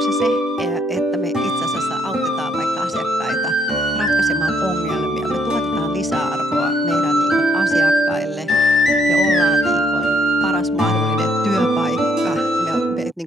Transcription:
Already playing: B3 D4 G4 D6
0.20 B4
0.58 G4
0.96 D4
1.35 C3 D6
1.73 A3 E6
2.14 C4 D6
2.54 E4 E6
2.92 A3 E6
2.96 D6
3.05 E6
3.29 C4 G6
3.68 D2 F#6
4.01 A6
4.08 D4 G6
4.48 A3 E6
4.89 F#4 D6
5.23 E6
5.30 C4 D6
5.50 D4
5.72 A3
6.12 C3 E6
6.52 D4 F#6
6.91 G3 E6
7.30 E4 G6
7.71 D4 G6
8.11 G3
8.48 D2 A6
8.86 D4 B6
8.92 A6
8.99 B6
9.25 A3 G6
9.63 F4 F6
10.01 D4 F6
10.41 A3
10.79 A2 D6
11.18 C4 E6
11.58 B3 D6
11.97 D4 E6
12.17 E4
12.35 C4 E6
12.73 B3

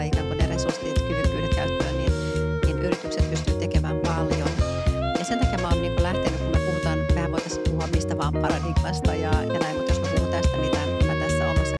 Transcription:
0.00 A#4 F#5
0.11 F1 C4 F4 A4 C5, kick, closed hi-hat
0.39 C2 C4 F4 A4 D#5, kick, closed hi-hat
0.56 C5
0.69 snare, closed hi-hat
0.81 C4 F4 A4 C5, muted fingered electric bass stroke
0.95 A#1, kick, closed hi-hat
1.12 C#5
1.22 A1 C4 F4 A4 C5, kick, closed hi-hat
1.27 C5
1.51 F1, kick, closed hi-hat
1.65 C4 F4 A4 C5
1.80 C2, snare, closed hi-hat
1.93 C4 F4 A4 C5
2.05 D#2 D#4 F#4 A#4 C#5, kick, open hi-hat
2.09 A#4
2.34 D#2, closed hi-hat
2.62 C#2 D#4 F#4 A#4 C5, kick, closed hi-hat
2.92 snare, closed hi-hat
3.04 D#4 F#4 A#4 D#5, muted fingered electric bass stroke
3.19 D#2, kick, snare, closed hi-hat
3.34 snare
3.46 F#2 D#4 F#4 A#4 C#5, kick, closed hi-hat
3.75 D#2, kick, closed hi-hat
3.88 D#4 F#4 A#4 C#5
4.02 D#2, snare
4.16 D#4 F#4 A#4 C#5
4.30 D#2, snare
4.46 snare
4.57 F1 C4 F4 A4 C5 D#5, kick, splash
4.86 C2 C4 F4 A4 D#5, kick, closed hi-hat
5.02 F5
5.15 snare, closed hi-hat
5.28 C4 F4 A4 D#5, muted fingered electric bass stroke
5.42 A#1, kick, snare, closed hi-hat
5.57 C#5, snare
5.70 A1 C4 F4 A4 C5, kick, closed hi-hat
5.98 F1, kick, closed hi-hat
6.12 C4 F4 A4 C5 D#5
6.26 C2, snare, closed hi-hat
6.40 C4 F4 A4 D#5
6.53 D#2 D#4 F#4 A#4 C#5, kick, open hi-hat
6.82 D#2, closed hi-hat
7.09 C#2 D#4 F#4 A#4 C#5, kick, closed hi-hat
7.38 snare, closed hi-hat
7.50 D#4 F#4 A#4 C5, muted fingered electric bass stroke
7.65 D#2, kick, closed hi-hat
7.80 snare
7.92 F#2 D#4 F#4 A#4 C#5, kick, closed hi-hat
8.21 D#2, closed hi-hat
8.34 D#4 F#4 A#4 D#5
8.49 D#2 F#5 D#6, snare, closed hi-hat
8.63 F5 C#6
8.76 D#2 C#5 A#5, kick, closed hi-hat
8.90 A#4 F#5
9.02 F2 C4 F4 A4 C5, kick, closed hi-hat
9.07 A4
9.31 A2 C4 F4 A4 D#5, kick, closed hi-hat
9.50 C5
9.61 snare, closed hi-hat
9.73 C4 F4 A4 C5, muted fingered electric bass stroke
9.88 F#2, kick, snare, closed hi-hat
10.03 C#5, snare
10.14 F2 C4 F4 A4 D#5, kick, closed hi-hat
10.19 C5
10.44 C2, kick, closed hi-hat
10.57 C4 F4 A4 D#5
10.73 F2, snare, closed hi-hat
10.85 C4 F4 A4 D#5
11.00 D#2 D#4 F#4 A#4 C#5, kick, closed hi-hat
11.28 D#2, closed hi-hat
11.56 C#2 D#4 F#4 A#4 D#5, kick, closed hi-hat

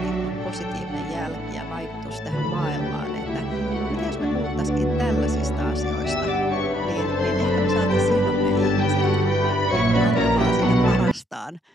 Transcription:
Already playing: B1 F#3 D4 F#4 G4 E5
0.23 D5
0.38 A1 F#3 D4 A4 G5
0.88 D4 A4 F#5
1.02 C#4
1.26 B3
1.37 A3 E4 A4
1.60 C#4
1.73 B3
1.84 A3
2.08 G3 A4 C#5 A5
2.21 A3
2.32 D2 D3 F#3 A3 D4 A4 B4 D5 B5
2.56 A4 C#5 A5
2.80 G4 B4 G5
3.03 F#4 A4 F#5
3.26 C#2 A3 E4 G4 E5
3.50 G4 B4 G5
3.73 F#4 A4 F#5
3.97 E4 G4 E5
4.20 D2 D4 F#4 D5
4.43 F#4 A4 F#5
4.67 D4 F#4 B4 D5
4.89 E4 G4 E5
5.12 D4 F#4 A4 D5
5.36 C#4 E4 C#5
5.59 D4 F#4 D5
5.82 D5 F#5 D6
6.05 G1 G2 B3 D4 G4 E5 G5 E6
6.28 D5 F#5 D6
6.51 B4 C#5 E5 C#6
6.74 B4 D5 B5
6.97 F#1 F#2 C4 A4 C5 A5
7.20 C5 E5 C6
7.43 B4 D5 B5
7.66 A4 C5 A5
7.89 G1 G2 B3 D4 G4 B4 G5
8.11 B4 D5 B5
8.35 G4
8.56 A4 C#5 A5
8.79 G4 B4 G5
9.03 F#4 A4 F#5
9.26 E4 G4 B4 G5
9.49 B4 D5 B5
9.71 A#1 A#2 F#3 C#4 E4 F#4 C#5 E5 C#6
9.93 F#3 C#4 E4 F#4 B4 D5 B5
10.16 A#1 A#2 F#3 C#4 E4 F#4 A#4 C#5 A#5
10.38 F#3 C#4 E4 F#4 G4 B4 G5
10.61 B1 B2 F#3 B3 D4 F#4 B4 F#5
10.84 F#3 B3 D4 A4 C#5 A5
11.06 B1 B2 F#3 B3 D4 F#4 B4 D5 B5

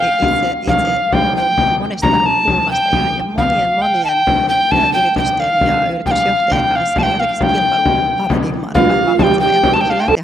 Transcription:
0.00 F5, frame drum
0.22 frame drum
0.67 F5, frame drum
0.90 frame drum
1.12 G5, frame drum
1.35 G5, frame drum
1.58 frame drum
2.02 A#5, frame drum
2.26 A5
2.48 frame drum
2.70 G5, frame drum
2.93 frame drum
3.15 frame drum
3.38 F5, frame drum
3.60 frame drum
3.82 G5
4.04 A5, frame drum
4.09 G5
4.27 frame drum
4.49 G5
4.71 A5, frame drum
4.93 G5, frame drum
5.16 G5, frame drum
5.38 F5, frame drum
5.61 frame drum
6.06 G5, frame drum
6.11 F5
6.29 frame drum
6.51 G5, frame drum
6.74 F5, frame drum
6.96 A5, frame drum
7.03 G5
7.20 F5
7.41 G5, frame drum
7.63 frame drum
7.85 frame drum
8.30 frame drum
8.53 frame drum
8.74 F4 F5, frame drum
8.89 G4
8.97 frame drum
9.04 F4
9.19 G4 G5 A5, frame drum
9.40 G4 G5, frame drum
9.63 frame drum
9.73 A5
9.81 G5
9.90 F5
10.00 G5
10.08 A4 A5, frame drum

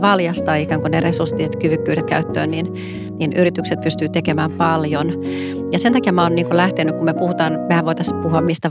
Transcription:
Already playing: B2 F#3 B3 D#4 D#5 F#5
0.06 D#4
0.36 F#2 C#5
0.68 A#2 B4
0.99 C#3 A#4
1.32 G#3 B4
1.63 F#3 A#4
1.97 A#3 G#4
2.29 G#2 F#4
2.61 F#3
2.94 G#2
3.27 F#3
3.59 G#2 F#5
3.77 D#5
3.94 F#3
4.27 F#2 G#4
4.59 C#4 F#4
4.92 C#3 A#4
5.25 C#4 F#4
5.56 A#3 A#4
5.89 C#4 G#4
6.20 B2 B4
6.52 D#4 C#5
6.84 F#3 D#5
7.15 D#4 F5
7.45 B3 D#5
7.76 D#4
8.07 F#2 G#4
8.34 C#4 B4

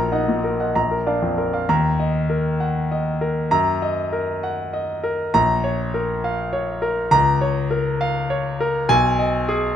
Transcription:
Already playing: A#1 A#4 A#5
0.12 D#4 D#5 F#5
0.28 A#2
0.44 A#4
0.60 D#5 F#5
0.75 A#1 A#5
0.91 A#4
1.06 D4 D5 F5
1.22 F2
1.38 A#4
1.53 D5 F5
1.69 D#2 A#5
1.99 D#5
2.30 A#4
2.60 F#5
2.91 D#5
3.21 A#4
3.51 F#2 A#5
3.82 D#5
4.13 A#4
4.43 F#5
4.73 D#5
5.04 A#4
5.34 A#1 A#5
5.64 C#5
5.94 A#4
6.24 F5
6.53 C#5
6.82 A#4
7.11 C#2 A#5
7.41 C#5
7.71 A#4
8.01 F5
8.30 C#5
8.60 A#4
8.89 B1 G#5
9.19 D#5
9.49 G#4

